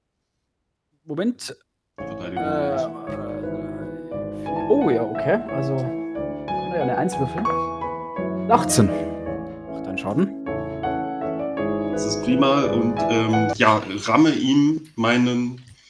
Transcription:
1.98 2.36 A1 soft
1.98 2.37 C#5 medium
2.36 2.71 E3 soft
2.36 2.71 A3 soft
2.36 2.72 E4 soft
2.36 2.74 F#5 medium
2.73 3.06 E3 soft
2.73 3.06 A3 soft
2.73 3.06 E4 soft
2.73 3.08 E5 medium
3.07 3.43 G#1 soft
3.07 3.44 C#5 medium
3.43 3.77 E3 soft
3.43 3.77 B3 soft
3.43 3.77 E4 soft
3.43 4.13 B4 medium
3.80 4.10 E3 soft
3.80 4.11 B3 soft
3.80 4.11 E4 soft
4.11 4.47 G#1 soft
4.11 4.47 D5 medium
4.46 4.80 E3 soft
4.46 4.80 B3 soft
4.46 4.80 E4 soft
4.46 4.54 G#5 medium
4.56 4.63 A5 medium
4.60 4.83 G#5 medium
4.81 5.14 E3 soft
4.81 5.14 B3 soft
4.81 5.14 E4 soft
4.81 5.16 F#5 medium
5.15 5.50 A1 soft
5.15 5.50 E5 medium
5.48 5.82 E3 soft
5.48 5.82 A3 soft
5.48 5.82 E4 soft
5.48 6.16 C#5 medium
5.85 6.14 E3 soft
5.85 6.14 A3 soft
5.85 6.14 E4 soft
6.15 6.48 D2 medium
6.15 6.48 D5 medium
6.48 6.79 F#3 soft
6.48 6.79 B3 soft
6.48 6.80 B4 soft
6.48 6.82 G#5 medium
6.81 7.11 F#3 soft
6.81 7.11 B3 soft
6.81 7.11 B4 soft
6.81 7.13 F#5 medium
7.12 7.46 E2 soft
7.12 7.46 G#5 medium
7.45 7.79 E3 soft
7.45 7.79 B3 soft
7.45 7.80 B4 soft
7.45 7.82 C#6 medium
7.81 8.14 E3 soft
7.81 8.14 B3 soft
7.81 8.14 B4 soft
7.81 8.16 B5 medium
8.16 8.51 F#2 soft
8.16 8.49 E3 soft
8.16 8.49 A3 soft
8.16 8.50 F#4 soft
8.16 8.52 C#5 medium
8.51 8.89 F2 soft
8.51 8.86 D#3 soft
8.51 8.86 A3 soft
8.51 8.87 D#4 soft
8.51 8.70 F5 medium
8.69 8.89 D#5 medium
8.88 9.27 E2 medium
8.88 9.24 E3 soft
8.88 9.24 G#3 soft
8.88 9.25 B3 soft
8.88 9.27 D5 medium
9.26 9.67 A1 soft
9.26 10.09 C#5 medium
9.67 10.06 E3 soft
9.67 10.06 A3 soft
9.67 10.06 C#4 soft
10.10 10.45 E3 soft
10.10 10.46 A3 soft
10.10 10.46 C#4 soft
10.46 10.85 A0 soft
10.46 10.85 A1 soft
10.46 10.83 E4 medium
10.46 10.83 A4 medium
10.46 10.83 C#5 medium
10.83 11.20 E3 soft
10.83 11.20 A3 soft
10.83 11.20 C#4 soft
10.83 11.21 A4 medium
10.83 11.21 C#5 medium
10.83 11.23 F#5 medium
11.21 11.56 E3 soft
11.21 11.56 A3 soft
11.21 11.56 C#4 soft
11.21 11.40 A4 soft
11.21 11.40 C#5 soft
11.21 11.41 E5 medium
11.39 11.58 D5 medium
11.57 11.94 G#1 soft
11.57 11.94 G#2 soft
11.57 11.92 E4 medium
11.57 11.92 G#4 medium
11.57 11.94 C#5 medium
11.93 12.28 E3 soft
11.93 12.28 B3 soft
11.93 12.30 E4 soft
11.93 12.60 G#4 soft
11.93 12.62 B4 medium
12.30 12.60 E3 soft
12.30 12.61 B3 soft
12.30 12.61 E4 medium
12.62 12.98 G#1 medium
12.62 12.98 G#2 soft
12.62 12.96 G#4 medium
12.62 12.96 B4 medium
12.62 12.97 D5 medium
12.97 13.31 E3 soft
12.97 13.31 B3 soft
12.97 13.32 E4 soft
12.97 13.32 D5 medium
12.97 13.32 E5 medium
12.97 13.33 G#5 medium
13.33 13.53 E3 medium
13.33 13.53 B3 medium
13.33 13.53 E4 medium
13.33 13.51 F#5 medium
13.49 13.53 D5 medium

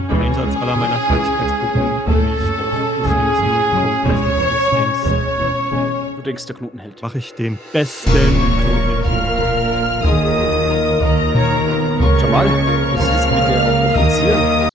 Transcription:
0.00 2.04 C#4 medium
0.11 0.19 C#2 medium
0.11 0.20 C#2 medium
0.11 0.42 E3 medium
0.11 2.03 G#4 loud
0.11 2.03 G#4 medium
0.11 2.03 G#4 loud
0.11 taiko medium
0.44 0.52 C#2 medium
0.44 0.53 C#3 soft
0.76 0.88 E3 medium
0.76 0.88 C#4 medium
0.76 taiko low-mid medium
1.09 1.17 C#2 medium
1.09 1.39 E3 medium
1.09 taiko medium
1.42 1.50 C#2 medium
1.42 1.50 C#3 medium
1.75 1.83 C#2 medium
1.75 1.83 C#3 medium
1.75 1.86 E3 medium
1.75 1.86 C#4 medium
1.75 taiko low-mid soft
2.07 2.15 F#1 medium
2.07 2.15 F#2 medium
2.07 2.38 A3 medium
2.07 6.02 C#4 medium
2.07 3.04 A4 medium
2.07 taiko medium
2.39 2.47 F#1 medium
2.39 2.48 F#2 medium
2.39 2.49 A3 soft
2.72 2.84 G#3 medium
2.72 2.84 C#4 medium
2.72 taiko low-mid medium
3.05 3.13 F#1 medium
3.05 3.14 F#2 medium
3.05 3.37 A3 medium
3.05 4.06 G#4 medium
3.05 4.06 G#4 loud
3.05 4.06 G#4 medium
3.05 taiko medium
3.39 3.47 F#1 medium
3.39 3.47 F#2 medium
3.39 3.48 G#3 medium
3.72 3.80 F#1 medium
3.72 3.80 F#2 medium
3.72 3.81 F#3 medium
3.72 3.85 G#3 medium
3.72 3.85 C#4 medium
3.72 taiko low-mid soft
4.04 4.13 E1 medium
4.04 4.13 E2 medium
4.04 4.37 G#3 medium
4.04 5.03 C#5 loud
4.04 5.03 C#5 medium
4.04 taiko medium
4.38 4.46 E1 medium
4.38 4.46 E2 medium
4.38 4.47 E3 medium
4.72 4.84 G#3 medium
4.72 4.83 C#4 medium
4.72 taiko low-mid medium
5.05 5.13 E1 medium
5.05 5.13 E2 medium
5.05 5.36 G#3 medium
5.05 6.04 C#5 medium
5.05 6.04 C#5 loud
5.05 6.04 C#5 medium
5.05 taiko medium
5.39 5.47 E1 medium
5.39 5.47 E2 soft
5.39 5.47 E3 medium
5.72 5.80 E1 soft
5.72 5.80 E2 medium
5.72 5.80 C#3 medium
5.72 5.84 G#3 medium
5.72 5.84 C#4 medium
5.72 taiko low-mid soft
6.05 reverse cymbal medium
8.06 8.94 A#1 medium
8.06 8.94 A#2 medium
8.06 9.02 A#2 medium
8.06 8.15 F4 medium
8.06 11.96 F4 medium
8.06 8.37 A#4 medium
8.06 11.96 A#4 medium
8.06 8.15 A#4 medium
8.06 9.02 C#5 medium
8.06 9.02 C#6 loud
8.06 concert bass drum medium
8.06 taiko medium
8.06 crash medium
8.06 impact medium
8.39 8.47 F4 medium
8.39 8.47 A#4 medium
8.39 8.72 C#5 medium
8.72 8.80 F4 medium
8.72 8.81 A#4 medium
8.72 10.04 A#4 medium
9.04 9.92 A#1 medium
9.04 9.92 A#2 medium
9.04 9.14 F4 medium
9.04 9.14 A#4 medium
9.04 10.02 F5 medium
9.04 10.02 F6 loud
9.04 taiko medium
9.39 9.48 F4 medium
9.39 9.48 A#4 medium
9.39 taiko low-mid medium
9.71 9.79 F4 medium
9.71 9.79 A#4 medium
10.03 10.90 D#2 medium
10.03 10.90 D#3 medium
10.03 10.12 F4 medium
10.03 10.36 G#4 medium
10.03 10.13 A#4 medium
10.03 11.02 D#5 medium
10.03 11.02 D#6 loud
10.03 taiko loud
10.36 10.69 F#3 medium
10.36 10.45 F4 medium
10.36 10.45 A#4 medium
10.69 10.78 F4 medium
10.69 10.77 A#4 medium
10.69 11.02 A#4 medium
11.01 11.88 D#2 medium
11.01 11.88 D#3 medium
11.01 11.10 F4 medium
11.01 12.00 A#4 medium
11.01 11.11 A#4 medium
11.01 11.34 D#5 medium
11.01 12.00 A#5 loud
11.01 taiko medium
11.35 11.43 F4 medium
11.35 11.43 A#4 medium
11.35 11.67 C#5 medium
11.35 taiko low-mid medium
11.67 11.99 B3 medium
11.67 11.76 F4 medium
11.67 11.75 A#4 medium
11.99 12.86 C#2 medium
11.99 12.86 C#3 medium
11.99 13.91 F3 loud
11.99 14.70 A#3 loud
11.99 12.09 F4 medium
11.99 12.33 A#4 medium
11.99 12.09 A#4 medium
11.99 12.96 C#5 medium
11.99 12.96 C#6 loud
11.99 taiko medium
12.33 12.41 F4 medium
12.33 12.66 G#4 medium
12.33 12.41 A#4 medium
12.66 12.74 F4 medium
12.66 12.97 A#4 medium
12.66 12.74 A#4 medium
12.97 13.84 C#2 medium
12.97 13.84 C#3 medium
12.97 13.06 F4 medium
12.97 13.06 A#4 medium
12.97 13.30 C#5 medium
12.97 13.94 F5 loud
12.97 13.93 F6 loud
12.97 taiko medium
13.31 13.39 F4 medium
13.31 13.63 G#4 medium
13.31 13.39 A#4 medium
13.31 taiko low-mid medium
13.63 13.72 F4 medium
13.63 14.70 A#4 medium
13.63 13.72 A#4 medium
13.95 14.70 D#2 loud
13.95 14.70 D#3 loud
13.95 14.70 G3 loud
13.95 14.04 G4 medium
13.95 14.05 A#4 medium
13.95 14.70 D#5 loud
13.95 14.70 D#6 loud
13.95 taiko loud
14.29 14.37 G4 medium
14.29 14.37 A#4 medium
14.60 14.68 G4 medium
14.60 14.69 A#4 medium

